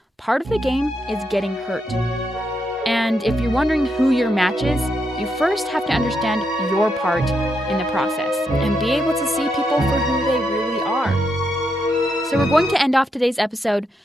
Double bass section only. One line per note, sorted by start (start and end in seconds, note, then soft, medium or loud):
0.48 1.72 B1 soft
1.90 3.11 A#1 soft
3.29 4.47 B1 soft
4.64 5.75 B1 medium
5.91 7.04 C#2 medium
7.20 8.33 C2 medium
8.49 9.61 C#2 medium
9.79 10.90 C#2 medium
11.06 12.18 F#1 medium
12.36 12.75 F#1 medium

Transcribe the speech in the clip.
part of the game is getting hurt. And if you're wondering who your match is, you first have to understand your part in the process and be able to see people for who they really are. So, we're going to end off today's episode